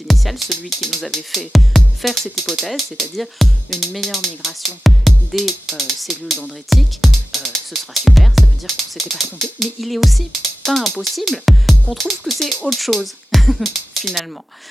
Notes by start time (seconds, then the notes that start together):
0.10 kick, closed hi-hat
0.42 closed hi-hat
0.52 closed hi-hat
0.72 closed hi-hat
0.83 closed hi-hat
0.93 closed hi-hat
1.14 closed hi-hat
1.34 closed hi-hat
1.55 kick
1.76 kick, closed hi-hat
2.07 closed hi-hat
2.17 closed hi-hat
2.38 closed hi-hat
2.49 closed hi-hat
2.59 closed hi-hat
2.79 closed hi-hat
3.00 closed hi-hat
3.41 kick, closed hi-hat
3.73 closed hi-hat
3.83 closed hi-hat
4.03 closed hi-hat
4.14 closed hi-hat
4.24 closed hi-hat
4.45 closed hi-hat
4.65 closed hi-hat
4.86 kick
5.07 kick, closed hi-hat
5.38 closed hi-hat
5.48 closed hi-hat
5.69 closed hi-hat
5.80 closed hi-hat
5.90 closed hi-hat
6.10 closed hi-hat
6.31 closed hi-hat
6.72 kick, closed hi-hat
7.04 kick, closed hi-hat
7.14 closed hi-hat
7.34 closed hi-hat
7.45 closed hi-hat
7.55 closed hi-hat
7.76 closed hi-hat
7.96 closed hi-hat
8.07 kick
8.17 kick
8.38 kick, closed hi-hat
8.69 closed hi-hat
8.79 closed hi-hat
9.00 closed hi-hat
9.11 closed hi-hat
9.21 closed hi-hat
9.41 closed hi-hat
9.62 closed hi-hat
10.03 kick, closed hi-hat
10.35 closed hi-hat
10.45 closed hi-hat
10.65 closed hi-hat
10.76 closed hi-hat
10.86 closed hi-hat
11.07 closed hi-hat
11.28 closed hi-hat
11.48 kick
11.69 kick, closed hi-hat
12.00 closed hi-hat
12.10 closed hi-hat
12.31 closed hi-hat
12.42 closed hi-hat
12.52 closed hi-hat
12.72 closed hi-hat
12.93 closed hi-hat
13.34 kick, closed hi-hat
13.66 closed hi-hat
13.76 closed hi-hat
13.96 closed hi-hat
14.07 closed hi-hat